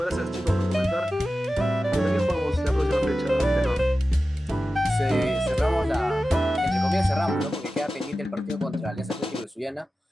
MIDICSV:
0, 0, Header, 1, 5, 480
1, 0, Start_track
1, 0, Tempo, 364520
1, 147, Time_signature, 4, 2, 24, 8
1, 12431, End_track
2, 0, Start_track
2, 0, Title_t, "Alto saxophone"
2, 0, Program_c, 0, 65
2, 980, Note_on_c, 0, 75, 100
2, 1160, Note_on_c, 0, 76, 112
2, 1179, Note_off_c, 0, 75, 0
2, 1449, Note_off_c, 0, 76, 0
2, 1467, Note_on_c, 0, 67, 82
2, 1658, Note_on_c, 0, 71, 85
2, 1678, Note_off_c, 0, 67, 0
2, 1952, Note_on_c, 0, 74, 98
2, 1972, Note_off_c, 0, 71, 0
2, 2116, Note_on_c, 0, 76, 100
2, 2136, Note_off_c, 0, 74, 0
2, 2408, Note_off_c, 0, 76, 0
2, 2423, Note_on_c, 0, 74, 97
2, 2612, Note_on_c, 0, 73, 93
2, 2632, Note_off_c, 0, 74, 0
2, 2893, Note_on_c, 0, 72, 101
2, 2912, Note_off_c, 0, 73, 0
2, 3087, Note_on_c, 0, 71, 90
2, 3106, Note_off_c, 0, 72, 0
2, 3373, Note_off_c, 0, 71, 0
2, 3383, Note_on_c, 0, 62, 76
2, 3571, Note_on_c, 0, 67, 83
2, 3591, Note_off_c, 0, 62, 0
2, 3840, Note_off_c, 0, 67, 0
2, 3848, Note_on_c, 0, 72, 105
2, 4045, Note_on_c, 0, 71, 87
2, 4065, Note_off_c, 0, 72, 0
2, 4327, Note_off_c, 0, 71, 0
2, 4335, Note_on_c, 0, 72, 111
2, 4525, Note_on_c, 0, 74, 113
2, 4545, Note_off_c, 0, 72, 0
2, 4814, Note_on_c, 0, 71, 100
2, 4834, Note_off_c, 0, 74, 0
2, 4965, Note_off_c, 0, 71, 0
2, 4994, Note_on_c, 0, 72, 94
2, 5169, Note_off_c, 0, 72, 0
2, 6262, Note_on_c, 0, 79, 106
2, 6448, Note_on_c, 0, 78, 91
2, 6468, Note_off_c, 0, 79, 0
2, 6740, Note_on_c, 0, 75, 93
2, 6760, Note_off_c, 0, 78, 0
2, 6933, Note_on_c, 0, 76, 103
2, 6953, Note_off_c, 0, 75, 0
2, 7201, Note_on_c, 0, 72, 98
2, 7221, Note_off_c, 0, 76, 0
2, 7400, Note_on_c, 0, 69, 83
2, 7420, Note_off_c, 0, 72, 0
2, 7700, Note_on_c, 0, 64, 77
2, 7720, Note_off_c, 0, 69, 0
2, 7884, Note_on_c, 0, 66, 85
2, 7904, Note_off_c, 0, 64, 0
2, 8039, Note_on_c, 0, 69, 89
2, 8059, Note_off_c, 0, 66, 0
2, 8212, Note_on_c, 0, 72, 89
2, 8232, Note_off_c, 0, 69, 0
2, 8352, Note_on_c, 0, 76, 102
2, 8371, Note_off_c, 0, 72, 0
2, 8643, Note_off_c, 0, 76, 0
2, 8661, Note_on_c, 0, 78, 100
2, 8844, Note_on_c, 0, 79, 92
2, 8864, Note_off_c, 0, 78, 0
2, 9692, Note_off_c, 0, 79, 0
2, 12431, End_track
3, 0, Start_track
3, 0, Title_t, "Grand piano"
3, 0, Program_c, 1, 0
3, 133, Note_on_c, 1, 54, 52
3, 141, Note_on_c, 1, 47, 52
3, 146, Note_on_c, 1, 64, 51
3, 151, Note_on_c, 1, 69, 51
3, 159, Note_on_c, 1, 72, 66
3, 601, Note_off_c, 1, 54, 0
3, 608, Note_off_c, 1, 47, 0
3, 611, Note_off_c, 1, 64, 0
3, 613, Note_off_c, 1, 69, 0
3, 617, Note_off_c, 1, 72, 0
3, 621, Note_on_c, 1, 54, 60
3, 627, Note_on_c, 1, 59, 61
3, 633, Note_on_c, 1, 69, 59
3, 635, Note_on_c, 1, 64, 62
3, 648, Note_on_c, 1, 72, 70
3, 908, Note_off_c, 1, 54, 0
3, 911, Note_off_c, 1, 59, 0
3, 914, Note_off_c, 1, 69, 0
3, 915, Note_off_c, 1, 64, 0
3, 921, Note_off_c, 1, 72, 0
3, 2063, Note_on_c, 1, 55, 59
3, 2073, Note_on_c, 1, 60, 53
3, 2077, Note_on_c, 1, 66, 47
3, 2084, Note_on_c, 1, 71, 50
3, 2091, Note_on_c, 1, 74, 59
3, 2529, Note_on_c, 1, 52, 68
3, 2530, Note_off_c, 1, 55, 0
3, 2534, Note_on_c, 1, 57, 59
3, 2536, Note_off_c, 1, 60, 0
3, 2537, Note_off_c, 1, 66, 0
3, 2541, Note_off_c, 1, 71, 0
3, 2541, Note_on_c, 1, 62, 59
3, 2544, Note_off_c, 1, 74, 0
3, 2545, Note_on_c, 1, 67, 61
3, 2554, Note_on_c, 1, 69, 72
3, 2823, Note_off_c, 1, 52, 0
3, 2826, Note_off_c, 1, 57, 0
3, 2829, Note_off_c, 1, 62, 0
3, 2831, Note_off_c, 1, 67, 0
3, 2835, Note_off_c, 1, 69, 0
3, 3967, Note_on_c, 1, 50, 59
3, 3967, Note_on_c, 1, 55, 56
3, 3977, Note_on_c, 1, 60, 55
3, 3984, Note_on_c, 1, 66, 59
3, 3985, Note_on_c, 1, 69, 60
3, 4443, Note_off_c, 1, 50, 0
3, 4443, Note_off_c, 1, 55, 0
3, 4447, Note_off_c, 1, 60, 0
3, 4451, Note_off_c, 1, 66, 0
3, 4451, Note_off_c, 1, 69, 0
3, 4462, Note_on_c, 1, 52, 65
3, 4468, Note_on_c, 1, 57, 55
3, 4469, Note_on_c, 1, 62, 61
3, 4476, Note_on_c, 1, 67, 53
3, 4488, Note_on_c, 1, 71, 73
3, 4749, Note_off_c, 1, 52, 0
3, 4752, Note_off_c, 1, 57, 0
3, 4753, Note_off_c, 1, 62, 0
3, 4756, Note_off_c, 1, 67, 0
3, 4762, Note_off_c, 1, 71, 0
3, 5914, Note_on_c, 1, 52, 51
3, 5924, Note_on_c, 1, 62, 49
3, 5927, Note_on_c, 1, 57, 50
3, 5928, Note_on_c, 1, 67, 54
3, 5938, Note_on_c, 1, 71, 65
3, 6194, Note_off_c, 1, 52, 0
3, 6200, Note_off_c, 1, 62, 0
3, 6201, Note_off_c, 1, 57, 0
3, 6202, Note_off_c, 1, 67, 0
3, 6207, Note_off_c, 1, 71, 0
3, 6709, Note_on_c, 1, 50, 68
3, 6722, Note_on_c, 1, 55, 68
3, 6725, Note_on_c, 1, 60, 66
3, 6732, Note_on_c, 1, 66, 64
3, 6737, Note_on_c, 1, 69, 78
3, 6855, Note_off_c, 1, 50, 0
3, 6862, Note_off_c, 1, 55, 0
3, 6863, Note_off_c, 1, 60, 0
3, 6867, Note_off_c, 1, 66, 0
3, 6869, Note_off_c, 1, 69, 0
3, 8311, Note_on_c, 1, 52, 80
3, 8316, Note_on_c, 1, 57, 69
3, 8324, Note_on_c, 1, 62, 68
3, 8332, Note_on_c, 1, 67, 64
3, 8333, Note_on_c, 1, 71, 86
3, 8592, Note_off_c, 1, 52, 0
3, 8594, Note_off_c, 1, 57, 0
3, 8598, Note_off_c, 1, 62, 0
3, 8602, Note_off_c, 1, 67, 0
3, 8602, Note_off_c, 1, 71, 0
3, 9578, Note_on_c, 1, 50, 74
3, 9579, Note_on_c, 1, 55, 73
3, 9589, Note_on_c, 1, 60, 64
3, 9594, Note_on_c, 1, 66, 72
3, 9598, Note_on_c, 1, 69, 87
3, 9728, Note_off_c, 1, 50, 0
3, 9728, Note_off_c, 1, 55, 0
3, 9734, Note_off_c, 1, 60, 0
3, 9736, Note_off_c, 1, 66, 0
3, 9738, Note_off_c, 1, 69, 0
3, 12431, End_track
4, 0, Start_track
4, 0, Title_t, "Upright bass"
4, 0, Program_c, 2, 32
4, 135, Note_on_c, 2, 40, 84
4, 607, Note_off_c, 2, 40, 0
4, 625, Note_on_c, 2, 42, 92
4, 1093, Note_off_c, 2, 42, 0
4, 1104, Note_on_c, 2, 43, 83
4, 1567, Note_off_c, 2, 43, 0
4, 1575, Note_on_c, 2, 47, 85
4, 2048, Note_off_c, 2, 47, 0
4, 2063, Note_on_c, 2, 45, 85
4, 2532, Note_off_c, 2, 45, 0
4, 2543, Note_on_c, 2, 42, 94
4, 3013, Note_off_c, 2, 42, 0
4, 3024, Note_on_c, 2, 40, 93
4, 3493, Note_off_c, 2, 40, 0
4, 3511, Note_on_c, 2, 36, 93
4, 3973, Note_off_c, 2, 36, 0
4, 3980, Note_on_c, 2, 38, 86
4, 4451, Note_off_c, 2, 38, 0
4, 4480, Note_on_c, 2, 35, 96
4, 4941, Note_off_c, 2, 35, 0
4, 4960, Note_on_c, 2, 36, 88
4, 5412, Note_off_c, 2, 36, 0
4, 5420, Note_on_c, 2, 38, 91
4, 5890, Note_off_c, 2, 38, 0
4, 5909, Note_on_c, 2, 31, 89
4, 6375, Note_off_c, 2, 31, 0
4, 6387, Note_on_c, 2, 33, 86
4, 6853, Note_off_c, 2, 33, 0
4, 6871, Note_on_c, 2, 35, 89
4, 7335, Note_off_c, 2, 35, 0
4, 7346, Note_on_c, 2, 36, 98
4, 7812, Note_off_c, 2, 36, 0
4, 7822, Note_on_c, 2, 38, 88
4, 8290, Note_off_c, 2, 38, 0
4, 8302, Note_on_c, 2, 40, 101
4, 8764, Note_off_c, 2, 40, 0
4, 8771, Note_on_c, 2, 42, 101
4, 9244, Note_off_c, 2, 42, 0
4, 9265, Note_on_c, 2, 43, 86
4, 9730, Note_off_c, 2, 43, 0
4, 12431, End_track
5, 0, Start_track
5, 0, Title_t, "Drums"
5, 140, Note_on_c, 9, 51, 65
5, 271, Note_off_c, 9, 51, 0
5, 448, Note_on_c, 9, 38, 52
5, 448, Note_on_c, 9, 51, 46
5, 580, Note_off_c, 9, 38, 0
5, 580, Note_off_c, 9, 51, 0
5, 614, Note_on_c, 9, 44, 59
5, 614, Note_on_c, 9, 51, 79
5, 746, Note_off_c, 9, 44, 0
5, 746, Note_off_c, 9, 51, 0
5, 782, Note_on_c, 9, 38, 27
5, 914, Note_off_c, 9, 38, 0
5, 938, Note_on_c, 9, 51, 52
5, 943, Note_on_c, 9, 38, 49
5, 1070, Note_off_c, 9, 51, 0
5, 1074, Note_off_c, 9, 38, 0
5, 1107, Note_on_c, 9, 51, 56
5, 1239, Note_off_c, 9, 51, 0
5, 1418, Note_on_c, 9, 51, 52
5, 1550, Note_off_c, 9, 51, 0
5, 1583, Note_on_c, 9, 44, 58
5, 1583, Note_on_c, 9, 51, 78
5, 1715, Note_off_c, 9, 44, 0
5, 1715, Note_off_c, 9, 51, 0
5, 1898, Note_on_c, 9, 51, 47
5, 2029, Note_off_c, 9, 51, 0
5, 2058, Note_on_c, 9, 51, 62
5, 2189, Note_off_c, 9, 51, 0
5, 2544, Note_on_c, 9, 44, 64
5, 2544, Note_on_c, 9, 51, 82
5, 2675, Note_off_c, 9, 44, 0
5, 2675, Note_off_c, 9, 51, 0
5, 2707, Note_on_c, 9, 38, 28
5, 2838, Note_off_c, 9, 38, 0
5, 2866, Note_on_c, 9, 38, 44
5, 2998, Note_off_c, 9, 38, 0
5, 3024, Note_on_c, 9, 51, 50
5, 3156, Note_off_c, 9, 51, 0
5, 3339, Note_on_c, 9, 36, 66
5, 3471, Note_off_c, 9, 36, 0
5, 3507, Note_on_c, 9, 44, 56
5, 3507, Note_on_c, 9, 51, 75
5, 3638, Note_off_c, 9, 44, 0
5, 3638, Note_off_c, 9, 51, 0
5, 3667, Note_on_c, 9, 38, 29
5, 3799, Note_off_c, 9, 38, 0
5, 3826, Note_on_c, 9, 51, 49
5, 3830, Note_on_c, 9, 38, 45
5, 3958, Note_off_c, 9, 51, 0
5, 3961, Note_off_c, 9, 38, 0
5, 3989, Note_on_c, 9, 51, 57
5, 4121, Note_off_c, 9, 51, 0
5, 4306, Note_on_c, 9, 51, 47
5, 4438, Note_off_c, 9, 51, 0
5, 4476, Note_on_c, 9, 44, 68
5, 4476, Note_on_c, 9, 51, 82
5, 4608, Note_off_c, 9, 44, 0
5, 4608, Note_off_c, 9, 51, 0
5, 4786, Note_on_c, 9, 51, 50
5, 4918, Note_off_c, 9, 51, 0
5, 4952, Note_on_c, 9, 51, 57
5, 5083, Note_off_c, 9, 51, 0
5, 5274, Note_on_c, 9, 51, 48
5, 5406, Note_off_c, 9, 51, 0
5, 5436, Note_on_c, 9, 44, 58
5, 5436, Note_on_c, 9, 51, 76
5, 5567, Note_off_c, 9, 44, 0
5, 5567, Note_off_c, 9, 51, 0
5, 5751, Note_on_c, 9, 51, 49
5, 5883, Note_off_c, 9, 51, 0
5, 5916, Note_on_c, 9, 51, 59
5, 6048, Note_off_c, 9, 51, 0
5, 6390, Note_on_c, 9, 44, 74
5, 6390, Note_on_c, 9, 51, 80
5, 6521, Note_off_c, 9, 44, 0
5, 6521, Note_off_c, 9, 51, 0
5, 6704, Note_on_c, 9, 38, 36
5, 6704, Note_on_c, 9, 51, 51
5, 6836, Note_off_c, 9, 38, 0
5, 6836, Note_off_c, 9, 51, 0
5, 6868, Note_on_c, 9, 51, 60
5, 7000, Note_off_c, 9, 51, 0
5, 7030, Note_on_c, 9, 38, 27
5, 7162, Note_off_c, 9, 38, 0
5, 7187, Note_on_c, 9, 38, 49
5, 7319, Note_off_c, 9, 38, 0
5, 7341, Note_on_c, 9, 44, 56
5, 7341, Note_on_c, 9, 51, 81
5, 7473, Note_off_c, 9, 44, 0
5, 7473, Note_off_c, 9, 51, 0
5, 7659, Note_on_c, 9, 36, 47
5, 7791, Note_off_c, 9, 36, 0
5, 7823, Note_on_c, 9, 51, 61
5, 7954, Note_off_c, 9, 51, 0
5, 8305, Note_on_c, 9, 44, 73
5, 8305, Note_on_c, 9, 51, 77
5, 8437, Note_off_c, 9, 44, 0
5, 8437, Note_off_c, 9, 51, 0
5, 8625, Note_on_c, 9, 51, 53
5, 8757, Note_off_c, 9, 51, 0
5, 8786, Note_on_c, 9, 51, 61
5, 8918, Note_off_c, 9, 51, 0
5, 9103, Note_on_c, 9, 51, 54
5, 9234, Note_off_c, 9, 51, 0
5, 9272, Note_on_c, 9, 44, 65
5, 9272, Note_on_c, 9, 48, 54
5, 9404, Note_off_c, 9, 44, 0
5, 9404, Note_off_c, 9, 48, 0
5, 9427, Note_on_c, 9, 48, 66
5, 9559, Note_off_c, 9, 48, 0
5, 9588, Note_on_c, 9, 48, 98
5, 9719, Note_off_c, 9, 48, 0
5, 9743, Note_on_c, 9, 38, 92
5, 9875, Note_off_c, 9, 38, 0
5, 9909, Note_on_c, 9, 38, 94
5, 10041, Note_off_c, 9, 38, 0
5, 10065, Note_on_c, 9, 38, 82
5, 10197, Note_off_c, 9, 38, 0
5, 10221, Note_on_c, 9, 38, 102
5, 10221, Note_on_c, 9, 44, 63
5, 10353, Note_off_c, 9, 38, 0
5, 10353, Note_off_c, 9, 44, 0
5, 10381, Note_on_c, 9, 38, 90
5, 10513, Note_off_c, 9, 38, 0
5, 10540, Note_on_c, 9, 38, 92
5, 10671, Note_off_c, 9, 38, 0
5, 10699, Note_on_c, 9, 48, 82
5, 10831, Note_off_c, 9, 48, 0
5, 10863, Note_on_c, 9, 48, 89
5, 10994, Note_off_c, 9, 48, 0
5, 11020, Note_on_c, 9, 48, 96
5, 11152, Note_off_c, 9, 48, 0
5, 11187, Note_on_c, 9, 44, 57
5, 11187, Note_on_c, 9, 48, 97
5, 11319, Note_off_c, 9, 44, 0
5, 11319, Note_off_c, 9, 48, 0
5, 11337, Note_on_c, 9, 47, 89
5, 11468, Note_off_c, 9, 47, 0
5, 11501, Note_on_c, 9, 47, 96
5, 11632, Note_off_c, 9, 47, 0
5, 11655, Note_on_c, 9, 43, 83
5, 11787, Note_off_c, 9, 43, 0
5, 11823, Note_on_c, 9, 43, 88
5, 11954, Note_off_c, 9, 43, 0
5, 11985, Note_on_c, 9, 38, 86
5, 12117, Note_off_c, 9, 38, 0
5, 12146, Note_on_c, 9, 38, 99
5, 12146, Note_on_c, 9, 44, 60
5, 12278, Note_off_c, 9, 38, 0
5, 12278, Note_off_c, 9, 44, 0
5, 12301, Note_on_c, 9, 38, 96
5, 12431, Note_off_c, 9, 38, 0
5, 12431, End_track
0, 0, End_of_file